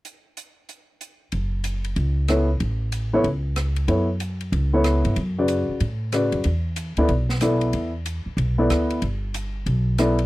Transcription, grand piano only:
X:1
M:4/4
L:1/8
Q:"Swing" 1/4=187
K:F#phr
V:1 name="Grand piano"
z8 | z6 [B,EAc] z | z3 [B,EAc] z4 | [B,EAc] z4 [B,EAc]3 |
z [C,FBd]3 z2 [C,FBd]2 | z3 [B,EAd] z2 [B,EAd]2- | [B,EAd] z4 [B,EAd]3 | z6 [B,EAd] z |]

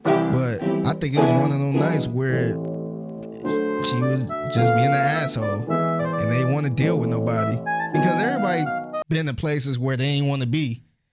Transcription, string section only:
X:1
M:4/4
L:1/8
Q:1/4=106
K:Ephr
V:1 name="String section"
[CEG] z [CEG] z [DE^G] z [DEG] z | [K:Am] z8 | z8 | z8 |]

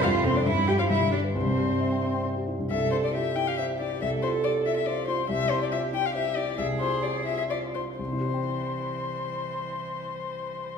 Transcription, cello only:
X:1
M:3/4
L:1/16
Q:1/4=134
K:C
V:1 name="Cello"
F2 C D E2 G F E2 D2 | C8 z4 | A4 G8 | A8 F4 |
G12 | _A8 F2 z2 | E,12- | E,12 |]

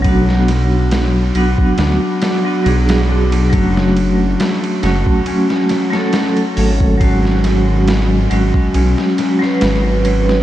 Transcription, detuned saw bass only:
X:1
M:4/4
L:1/8
Q:"Swing 16ths" 1/4=69
K:F#m
V:1 name="Detuned saw bass" clef=bass
B,,,3 B,,, D,, z B,,,2 | F,,,2 z F,,, z3 G,,,- | G,,,3 G,,, B,,, z G,,,2 |]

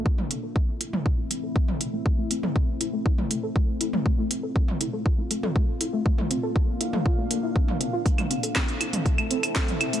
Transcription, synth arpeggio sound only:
X:1
M:4/4
L:1/16
Q:1/4=120
K:Aphr
V:1 name="Synth arpeggio sound"
A, A, C A z2 E A, E A, A, A A, z E A, | A, A, C A z2 E A, E A, A, A A, z E A, | A, A, C A z2 E A, F A, A, A A, z E A, | A, A, C A z2 E A, F A, B, E C z C F |
A, A, C A z2 E A, A, A, C A z2 E A, |]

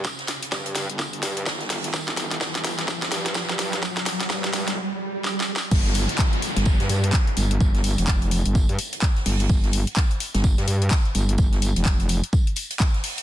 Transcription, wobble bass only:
X:1
M:4/4
L:1/16
Q:"Swing 16ths" 1/4=127
K:Fdor
V:1 name="Wobble bass" clef=bass
z4 G,,3 G,,,3 G,,2 G,,,2 G,,,2 | G,,,4 G,,, G,,,2 G,,,3 G,,2 G,,4 | z4 G,,3 G,,, z8 | G,,,3 z4 G,,,2 G,, G,,2 z2 G,,,2 |
G,,,3 F,,,4 G,,,2 G,, z4 G,,,2 | G,,,3 z4 G,,,2 G,, G,,2 z2 G,,,2 | G,,,3 F,,,4 z8 z |]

